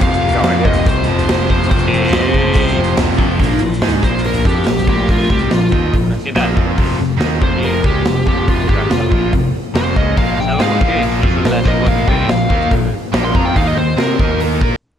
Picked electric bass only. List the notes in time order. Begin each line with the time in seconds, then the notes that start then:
0.02 F1
0.21 F1
0.43 F2
0.65 F1
0.87 C2
1.07 F1
1.28 F1
1.71 F1
1.92 F1
2.12 F2
2.34 F1
2.56 C2
2.76 F1
2.97 F1
3.40 A#1
3.61 A#1
3.81 G#2
4.03 A#1
4.45 F2
4.65 A#1
4.88 A#1
5.30 C2
5.51 A#1
5.72 D#2
5.94 A#1
6.35 A#1
6.57 F2
6.78 F1
6.99 F1
7.20 D#2
7.42 F1
7.84 C#2
8.06 F1
8.27 F1
8.70 G#1
8.90 F1
9.12 A#1
9.33 F1
9.75 F1
9.96 C#2
10.18 A#1
10.38 A#1
10.60 G#2
10.82 A#1
11.23 F2
11.44 A#1
11.66 A#1
12.07 C2
12.27 A#1
12.50 D#2
12.71 A#1
13.13 A#1
13.35 F2
13.56 D#2
13.76 D#2
13.98 C3
14.19 D#2
14.62 A#2